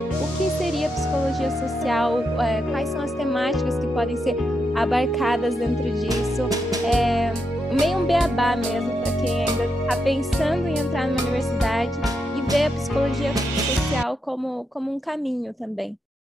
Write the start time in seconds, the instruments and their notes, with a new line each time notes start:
Already playing: clean electric guitar F3 A#3 C#4 A#4, tine electric piano F3 A#3 C#4 F4 G4 G#4 C#5, soft synth lead A#4
0.09 fingered electric bass D#2, tine electric piano A#2 A#3 D#4 F#4 A#4, ambient pad F#4 A#4 D#5 D#6, soft synth lead D#5, downlifter
0.75 soft synth lead F#5
0.97 fingered electric bass D#2, tine electric piano A#3 D#4 F#4 G#4
1.39 tine electric piano A#3 D#4 F#4 G#4, soft synth lead F5
1.81 tine electric piano A#3 D#4 F#4 C#5, soft synth lead D#5
2.26 fingered electric bass D#2
2.66 tine electric piano A#3 D#4 F#4 G#4, soft synth lead C#5
3.52 fingered electric bass D#2, tine electric piano D#3 B3 D#4 F#4 G#4, ambient pad F#4 G#4 D#5 G#5, soft synth lead B4
3.95 soft synth lead A#4
4.38 fingered electric bass D#2, tine electric piano B3 D#4 F#4 G#4, soft synth lead G#4
4.82 tine electric piano B3 D#4 F#4 G#4
5.23 tine electric piano B3 D#4 F#4 A#4
5.66 fingered electric bass D#2
6.08 fingered electric bass B1, tine electric piano B3 D#4 F#4 G#4, soft synth lead G#4, snare
6.51 fingered electric bass F1, soft synth lead A#4, snare
6.72 snare
6.92 fingered electric bass F#1, clean electric guitar F#2, tine electric piano C#3 A#3 C#4 F#4 A#4, ambient pad A#4 C#5 C#6, kick, closed hi-hat
7.35 clean electric guitar C#4, closed hi-hat
7.58 soft synth lead C#5
7.78 fingered electric bass F#1, tine electric piano A#3 C#4 F#4 C#5, clean electric guitar A#4, cross-stick, closed hi-hat
8.20 tine electric piano A#3 C#4 F#4 A#4, clean electric guitar C#4, soft synth lead F5, kick, closed hi-hat
8.61 tine electric piano A#3 C#4 F#4 G#4, clean electric guitar A#3, soft synth lead D#5, closed hi-hat
9.05 fingered electric bass F#1, clean electric guitar C#4, closed hi-hat
9.26 closed hi-hat
9.46 fingered electric bass F#1, tine electric piano A#3 C#4 F#4 A#4, clean electric guitar A#4, cross-stick, closed hi-hat
9.90 clean electric guitar C#4, closed hi-hat
10.32 fingered electric bass F1, tine electric piano F3 A#3 C#4 F4 A#4, clean electric guitar F3, soft synth lead C#5, ambient pad F5 C#6, kick, closed hi-hat
10.76 clean electric guitar C#4, closed hi-hat
11.17 fingered electric bass F1, tine electric piano A#3 C#4 F4 A#4, clean electric guitar G#4, cross-stick, closed hi-hat
11.40 clean electric guitar A#4
11.60 tine electric piano A#3 C#4 F4 A#4, clean electric guitar C#4, kick, closed hi-hat
12.02 tine electric piano A#3 C#4 F4 A#4, clean electric guitar A#3, kick, snare, reverse cymbal
12.47 fingered electric bass F1, clean electric guitar C#4, snare
12.90 fingered electric bass G#1, tine electric piano A#3 C#4 F4 G#4, clean electric guitar G#4
13.14 clean electric guitar A#4
13.34 fingered electric bass C#2, clean electric guitar C#4, snare
13.57 snare
13.76 fingered electric bass D#2, tine electric piano A#2 F#3 D#4 F#4, clean electric guitar D#3, violin section F#4 F#5, kick, crash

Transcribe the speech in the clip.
o que seria psicologia social, é, quais são as temáticas que podem ser abarcadas dentro disso, é, meio um beabá mesmo para quem ainda está pensando em entrar numa universidade e ver a psicologia social como, como um caminho também.